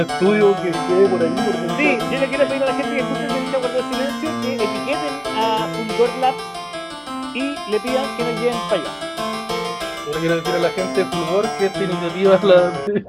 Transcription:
0.09 D3 D4 F#5
0.26 E3
0.41 F#3
0.57 E3
0.73 D3 C4 A5
0.90 C3
1.05 A#2
1.21 C3
1.37 D3 A#3 G5
1.53 E3
1.69 F3 D5
1.84 D3
2.00 E3 C4 C5
2.17 D4
2.33 C3 E4
2.50 D4
2.67 D3 C4
2.83 A#3
2.99 E3 A3
3.15 A#3
3.29 F3 C4 A4
3.46 D4
3.62 G3 E4
3.78 C4
3.92 A#3 D4 A#4
4.09 C5
4.26 A#2 D5
4.42 A#4
4.59 C3 F4 A4
4.75 G4
4.93 D3 F4
5.08 G4
5.25 C3 E4 A4
5.41 A#4
5.57 E3 C5
5.74 A4
5.89 F3 F4 A4
6.06 G4
6.23 A4
6.39 G4
6.55 F4
6.73 E4
6.90 D4
7.07 C4
7.23 D4
7.40 E4
7.56 F4
7.72 G4
7.87 A3 F4 C5
8.04 G4
8.20 E3 A4
8.37 G4
8.52 F3 F4 D5
8.69 E4
8.85 G3 D4
9.01 E4
9.17 A3 F4 C5
9.33 G4
9.49 F3 A4 A#4
9.65 F4
9.80 G3 E4 C5
9.97 D5
10.13 E3 C5 E5
10.29 D5
10.45 D3 A#4 C5
10.62 A4
10.78 C3 F5
10.95 G4
11.12 F3 F4 D5
11.27 E5
11.43 D3 F5
11.59 G5
11.74 E3 E4
11.92 F3
12.10 G3
12.25 F3
12.42 E3
12.58 D3
12.75 C#3

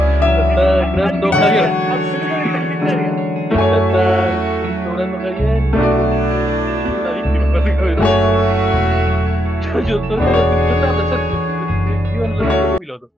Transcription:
Already playing: C#2 D3 E3 F#3 G#3 C#4 E4 G#4 D5 E5
0.03 C#4
0.20 D3 E3 F#3 C#4 E4 E5
0.40 F#3
0.58 C#4
0.77 F#3
0.95 F2 E4
1.14 C#4
1.31 D3 E3 F#3 G#3 C#4 F#4 C#5 F#5
1.50 D4
1.68 G#4
1.88 D4
2.06 C#5
2.24 G#4
2.43 E3 C#5
2.62 D4
2.80 D3 F#3 G#3 C#4 G#4
2.99 D4
3.18 C#5
3.36 G#4
3.51 F#2 C#3 F#3 A3 E4 F#4 C#5
3.56 F#4 G#5
3.61 C#5
3.73 E4
3.90 A4
4.08 E4
4.28 E2 C#5
4.47 A4
4.64 F#3 C#5
4.82 E4
5.00 A4
5.20 E4
5.37 C2 C#5
5.56 A4
5.73 B1 A2 D3 F#3 A3 B3 D4 D5
5.78 E4 F#4
5.83 D5
5.92 E4
6.12 A4
6.31 E4
6.48 D5
6.67 A4
6.85 B3 D5, muted fingered electric bass stroke
7.05 E4
7.23 C#2 A4
7.40 E4
7.59 D5
7.78 A4
7.95 F#1 C#3 F#3 G#3 A3 E4 F#4 C#5
8.00 A3 F#4 G#5
8.05 C#5
8.16 E4
8.33 A4
8.51 E4
8.71 E1 C#5
8.90 A4
9.07 F#3 C#5
9.26 E4
9.45 A4
9.64 E4
9.83 F1 C#5
10.03 A4
10.17 D3 E3 B3 C#4 D4 G#4 C#5
10.22 E1 F#4 G#4 C#5
10.27 C5
10.34 C#5
10.39 D4
10.57 G#4
10.77 D4
10.94 C#5
11.12 G#4
11.30 E3 C#5, muted fingered electric bass stroke
11.49 D4
11.68 F#1 G#4
11.87 D4
12.05 C#5
12.24 G#4
12.40 D2 D3 F#3 A3 C#4 F#4 A4
12.45 E4 F#4
12.50 C#5
12.60 A3

